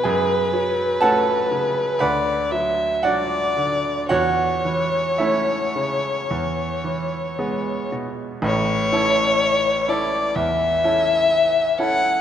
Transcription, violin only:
\new Staff \with { instrumentName = "Violin" } { \time 4/4 \key a \major \tempo 4 = 60 b'2 d''8 e''8 d''4 | cis''2.~ cis''8 r8 | cis''4. d''8 e''4. fis''8 | }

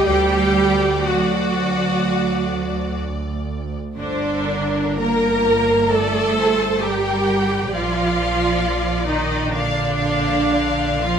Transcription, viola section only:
\new Staff \with { instrumentName = "Viola section" } { \time 4/4 \key g \minor \tempo 4 = 65 g'4 fis'2 r4 | d'4 bes'4 a'4 g'4 | f'4. ees'8 d'4.~ d'16 f'16 | }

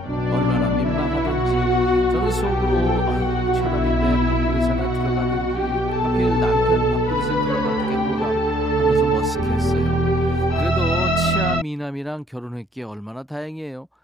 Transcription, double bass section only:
\new Staff \with { instrumentName = "Double bass section" } { \clef bass \time 6/8 \key b \minor \tempo 4. = 52 b,,4. b,,4. | b,,4. b,,4. | b,,4. b,,4. | d,4. d,4. |
e,,4. e,,4. | }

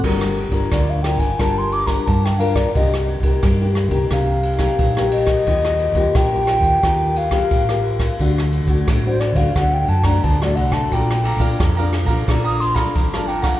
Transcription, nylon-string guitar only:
\new Staff \with { instrumentName = "Nylon-string guitar" } { \time 4/4 \key g \minor \tempo 4 = 88 << { <d' f' bes'>8 r16 <d' f' bes'>8. <d' f' bes'>16 r16 <d' f' bes'>8. <d' f' bes'>8. <d' f' bes'>8 | <bes ees' g'>8 r16 <bes ees' g'>8 <bes ees' g'>8 <bes ees' g'>16 <bes ees' g'>8. <bes ees' g'>8 <bes ees' g'>8. | <bes f' g'>8. <bes f' g'>8 <bes f' g'>8. <bes f' g'>8. <bes f' g'>8 <bes f' g'>8. | <a d' fis'>8. <a d' fis'>8 <a d' fis'>8 <a d' fis'>16 <a d' fis'>8 r16 <a d' fis'>8 <a d' fis'>8. |
<d' f' a'>8 r16 <d' f' a'>8 <d' f' a'>8 <d' f' a'>16 <d' f' a'>8. <d' f' a'>8 <d' f' a'>8. | } \\ { g4 d4 g4 d4 | c4 g,4 c4 g,4 | ees4 bes,4 ees4 r4 | d4 a,4 d4 a,4 |
bes4 f4 bes4 f4 | } >> }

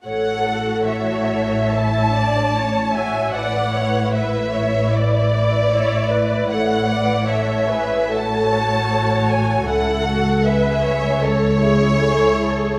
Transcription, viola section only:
\new Staff \with { instrumentName = "Viola section" } { \time 4/4 \key a \major \tempo 4 = 76 a'4 cis''4 e''8 d''8 cis''8 e''8 | d''8 cis''8 b'8 cis''8 d''4 cis''8 b'8 | a'8 d''8 cis''8 b'8 a'8 cis''4. | a'4 b'8 cis''8 a'8 gis'8 a'8 gis'8 | }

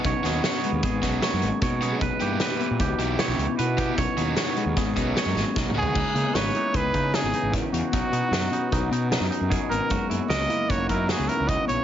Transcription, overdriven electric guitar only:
\new Staff \with { instrumentName = "Overdriven electric guitar" } { \time 5/4 \key b \major \tempo 4 = 152 <fis b dis' fis'>8 <fis b dis' fis'>8 <fis b dis' fis'>8 r4 <fis b dis' fis'>8 <fis b dis' fis'>8 r4 <fis b dis' fis'>8 | r8 <e b e' g'>8 <e b e' g'>8 r4 <e b e' g'>8 <e b e' g'>8 r4 <e b e' g'>8 | r8 <fis b dis' fis'>8 <fis b dis' fis'>8 r4 <fis b dis' fis'>8 <fis b dis' fis'>8 r4 <fis b dis' fis'>8 | r1 r4 |
r1 r4 | r1 r4 | }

